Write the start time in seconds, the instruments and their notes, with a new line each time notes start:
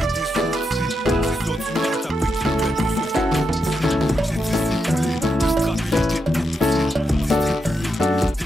0.01 fingered electric bass E1, accordion D5, high conga, high timbale, long guiro
0.36 upright piano B3 E4 G#4, high conga, high timbale, short guiro
0.53 accordion B4, high timbale, short guiro
0.71 fingered electric bass B1, high conga, high timbale, long guiro
0.88 high conga
1.05 fingered electric bass G#1, upright piano B3 E4 G#4, high conga, high timbale, low timbale, short guiro
1.23 accordion B4, high timbale, short guiro
1.40 fingered electric bass A1, high conga, high timbale, long guiro
1.58 accordion C#5, high conga
1.75 upright piano C#4 E4 A4, accordion C#5, high conga, high timbale, short guiro
1.92 accordion B4, high timbale, short guiro
2.09 fingered electric bass E2, accordion A4, high conga, high timbale, long guiro
2.28 high conga
2.45 fingered electric bass C#2, upright piano C#4 E4 A4, high conga, high timbale, low timbale, short guiro
2.62 high timbale, short guiro
2.79 fingered electric bass A1, high conga, high timbale, long guiro
2.97 high conga
3.14 upright piano C#4 E4 F#4, high timbale, short guiro
3.31 low conga, high timbale, short guiro
3.49 fingered electric bass E2, high timbale, long guiro
3.66 low conga, low timbale
3.83 fingered electric bass C#2, upright piano C#4 E4 A4, low conga, low timbale, short guiro
4.01 low conga, low timbale, short guiro
4.18 fingered electric bass A1, cowbell, high conga, long guiro
4.36 trombone A3, high conga
4.53 upright piano C#4 E4 A4, high conga, short guiro
4.71 short guiro
4.87 fingered electric bass E2, trombone B3, cowbell, high conga, low conga, long guiro
5.05 high conga
5.21 fingered electric bass C#2, trombone C#4, upright piano C#4 E4 A4, high conga, short guiro
5.39 trombone E4, short guiro
5.57 fingered electric bass A1, cowbell, high conga, long guiro
5.75 high conga
5.92 upright piano C#4 E4 B4, high conga, short guiro
6.09 short guiro
6.26 fingered electric bass E2, cowbell, high conga, low conga, long guiro
6.60 fingered electric bass C#2, upright piano C#4 E4 A4, high conga, short guiro
6.79 short guiro
6.95 fingered electric bass D2, cowbell, long guiro
7.13 high conga
7.30 upright piano D4 F#4 A4, high conga, short guiro
7.48 short guiro
7.65 fingered electric bass A1, cowbell, high conga, low conga, long guiro
7.83 high conga
8.00 fingered electric bass F#2, upright piano D4 F#4 A4, high conga, short guiro
8.18 short guiro